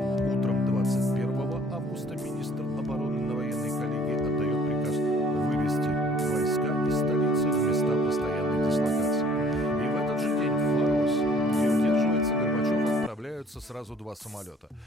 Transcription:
ambient pad
Already playing: C3 G3 E4 D5
1.01 D3
1.15 A3
1.44 F#4
1.83 D5

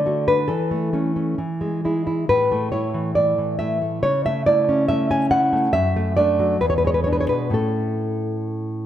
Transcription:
nylon-string guitar
Already playing: D3 D5
0.06 A3 F#4
0.28 D4 B4
0.48 E3 A4
0.71 A3
0.93 A3 C#4
1.16 C#4
1.38 E3
1.61 G#3
1.85 G#3 E4
2.07 E4
2.29 A2 B4
2.52 A3
2.72 A3 E4 C#5
2.94 E3
3.15 A3 D5
3.38 E3
3.59 A3 E4 E5
3.82 A3
4.03 C#3 C#5
4.25 A3 E5
4.46 A3 E4 D5
4.69 C#4
4.88 A3 E5
5.11 C#4 G#5
5.31 A3 E4 F#5
5.53 A3
5.73 F#2 E5
5.96 A3
6.17 A3 D4 D5
6.39 F#3
6.61 E2 B4
6.70 C#5
6.78 B4
6.84 G#3 C#5
6.94 B4
7.04 G#3 D4 C#5
7.13 B4
7.20 C#5
7.29 B2 B4
7.50 A2 A3 C#4 A4

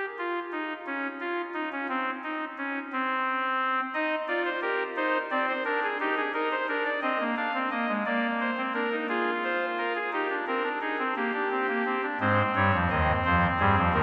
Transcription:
pipe organ
0.19 F4
0.52 D#4
0.86 C#4
1.20 F4
1.54 D#4
1.72 C#4
1.89 C4
2.24 D#4
2.58 C#4
2.93 C4
3.94 D#4 D#5
4.28 F4 D5
4.45 C5
4.62 G4 A#4
4.96 D#4 C5
5.31 C4 D5
5.48 C5
5.65 D4 A#4
5.83 G#4
6.00 D#4 G4
6.17 G#4
6.34 D#4 A#4
6.51 C5
6.69 D4 A#4
6.85 D5
7.02 C4 D#5
7.20 A#3
7.37 D4 F5
7.54 C4
7.71 A#3 D#5
7.89 G#3
8.06 A#3 D5
8.40 C5
8.57 C4
8.74 D4 A#4
8.92 D#4
9.09 F4 G#4
9.44 C5
9.78 A#4
9.95 G#4
10.13 D#4 G4
10.30 D4
10.47 C4 A#4
10.64 D4
10.81 D#4 G#4
10.99 C4
11.16 A#3 G4
11.34 D4
11.51 C4
11.68 A#3
11.85 C4
12.03 D4
12.20 G#2 G#3 C4 C5
12.56 G2 G3 C#5
12.73 F2 F3
12.90 D#2 D#3 D#5
13.25 F2 F3 C5
13.59 G2 G3 G#4
13.77 F2 F3
13.94 D#2 D#3 A#4

